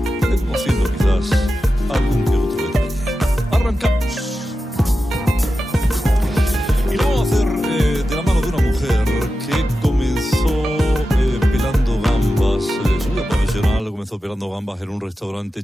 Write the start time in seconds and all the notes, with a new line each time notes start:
Already playing: D3 G#3 A#3 D4 F4 G#4
0.05 A#4, shaker
0.22 A#1 A#3 D4 F4 G#4 A#4 C5, kick, shaker
0.37 shaker
0.54 C5 D5
0.68 A#1 A#3 D4 F4 G#4 A#4, kick, cross-stick, open hi-hat, shaker
0.85 cross-stick, shaker
1.00 G#1 D#3 G3 G#3 D#4 F4 G4 G#4, kick, shaker
1.31 C2 G#3 D#4 F4 G4 C5, kick, cross-stick, shaker
1.48 G#4, shaker
1.63 F1, cross-stick, shaker
1.80 G#3 D#4 F4 G4
1.95 G1 D3 A#3 D4 F4 G4 A#4, cross-stick, clap, shaker
2.11 mid tom, shaker
2.26 A#3 D4 F4 G4, kick, shaker
2.58 A#4, shaker
2.74 G1 A#3 F4 G4 C5 D5, kick, shaker
2.89 shaker
3.07 C5 D5
3.21 F1 A#3 D4 F4 G4 A#4 D5, kick, cross-stick, clap, open hi-hat, shaker
3.38 cross-stick, mid tom, shaker
3.52 C2 C3 G3 A#3 C4 D#4 G4 C5, kick, shaker
3.84 A#1 C5 D#5, cross-stick, shaker
4.01 A#3 C4 D#4 G4 A#4, shaker
4.17 C5
4.79 A#1 D3 G#3 A#3 D4 F4 G#4, kick, low conga, shaker
5.11 A#4, shaker
5.27 A#1 A#3 D4 F4 G#4 C5, kick, shaker
5.42 high bongo, shaker
5.59 D5
5.74 A#1 A#3 D4 F4 G#4 A#4, kick, cross-stick, open hi-hat, shaker
5.90 cross-stick, shaker
6.05 G#1 D#3 G3 G#3 D#4 F4 G4 G#4, kick, high bongo, low conga, shaker
6.22 low bongo
6.37 C2 G#3 D#4 F4 G4, kick, cross-stick, shaker
6.54 G#4, low bongo, shaker
6.69 F1, cross-stick, high bongo, shaker
6.85 G#3 D#4 F4 G4
7.00 G1 D3 A#3 D4 F4 G4 A#4, cross-stick, clap, low conga, shaker
7.17 mid tom, shaker
7.31 A#3 D4 F4 G4, kick, low conga, shaker
7.63 A#4, shaker
7.79 G1 A#3 D4 F4 G4 C5, kick, shaker
7.95 high bongo, shaker
8.12 D5
8.26 F1 A#3 D4 F4 G4 A#4, kick, open hi-hat, shaker
8.43 cross-stick, shaker
8.58 C2 C3 A#3 C4 D#4 G4, kick, high bongo, low conga, shaker
8.75 low bongo
8.89 A#1 G4, cross-stick, shaker
9.06 A#3 C4 D#4 G4 A#4, low bongo, shaker
9.21 cross-stick, high bongo, shaker
9.53 C5, kick, cross-stick, clap, low conga, shaker
9.69 mid tom, shaker
9.84 A#1 D3 G#3 A#3 D4 F4 G#4, kick, low conga, shaker
10.16 A#4, shaker
10.32 A#1 A#3 D4 F4 G#4 C5, kick, shaker
10.47 high bongo, shaker
10.65 D5
10.79 A#1 A#3 D4 F4 G#4 A#4, kick, cross-stick, open hi-hat, shaker
10.96 cross-stick, shaker
11.10 G#1 D#3 G3 G#3 D#4 F4 G4 G#4, kick, high bongo, low conga, shaker
11.28 low bongo
11.42 C2 G#3 D#4 F4 G4, kick, cross-stick, shaker
11.59 G#4, low bongo, shaker
11.74 F1, cross-stick, high bongo, shaker
11.90 G#3 D#4 F4 G4
12.05 G1 D3 G3 A#3 D4 F4 G4 A#4, cross-stick, clap, low conga, shaker
12.22 mid tom, shaker
12.36 A#3 D4 F4 G4, kick, low conga, shaker
12.68 A#4, shaker
12.85 G1 A#3 D4 F4 G4 C5, kick, shaker
13.00 high bongo, shaker
13.17 D5
13.32 F1 A#3 D4 F4 G4 A#4, kick, cross-stick, clap, open hi-hat, shaker
13.48 cross-stick, mid tom, shaker
13.63 C2 C3 A#3 C4 D#4 G4, kick, high tom, high bongo, low conga, shaker